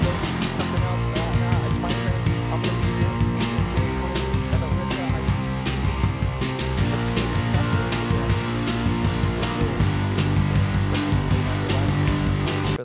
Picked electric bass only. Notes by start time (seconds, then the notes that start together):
0.02 F1
0.22 F1
0.40 F1
0.59 F1
0.77 A#1
1.15 A#1
1.34 A#1
1.52 A#1
1.70 A#1
1.90 A#2
2.08 A#1
2.26 A#1
2.65 A#1
2.83 A#1
3.01 A#1
3.21 A#1
3.39 A#2
3.58 A#1
3.77 C2
4.14 C2
4.34 C2
4.52 C2
4.72 C2
4.92 C3
5.09 C2
5.28 C2
5.66 C2
5.84 C2
6.03 C2
6.22 C2
6.41 C3
6.60 C2
6.79 A#1
7.17 A#1
7.35 A#1
7.54 A#1
7.73 A#1
7.93 A#2
8.10 A#1
8.30 A#1
8.68 A#1
8.86 A#1
9.04 A#1
9.23 A#1
9.43 A#2
9.61 F1
9.80 G1
10.18 G1
10.36 G1
10.55 G1
10.74 G1
10.93 G2
11.12 G1
11.31 G1
11.69 G1
11.88 G1
12.07 G1
12.26 G1
12.45 G2
12.64 G1